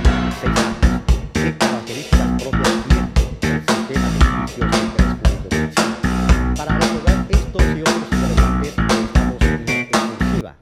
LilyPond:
<<
  \new Staff \with { instrumentName = "Slap bass" } { \clef bass \time 4/4 \key b \mixolydian \tempo 4 = 115 b,,8 r16 a,,16 r8 b,,16 r8. dis,16 r4 r16 | b,,8 r16 a,,16 r8 b,,16 r8. dis,16 r8. b,,16 a,,16 | b,,8 r16 a,,16 r8 b,,16 r8. dis,16 r8. b,,8 | b,,8 r16 a,,16 r8 b,,16 r8. dis,16 r8. b,,16 a,,16 |
b,,8 r16 a,,16 r8 b,,16 r16 dis,16 r16 b,16 r8. b,,16 a,,16 | }
  \new DrumStaff \with { instrumentName = "Drums" } \drummode { \time 4/4 <cymc bd>8 hh8 <hc hh sn>8 <hh bd>8 <hh bd>8 hh8 <hc hh sn>8 hho8 | <hh bd>8 hh8 <hc hh sn>8 <hh bd>8 <hh bd>8 hh8 <hc hh sn>8 hho8 | <hh bd>8 hh8 <hc hh sn>8 <hh bd>8 <hh bd>8 hh8 <hc hh sn>8 hho8 | <hh bd>8 hh8 <hc hh sn>8 <hh bd>8 <hh bd>8 <hh bd>8 <hc hh sn>8 hho8 |
<hh bd>8 hh8 <hc hh sn>8 <hh bd>8 <hh bd>8 hh8 <hc hh sn>8 hho8 | }
>>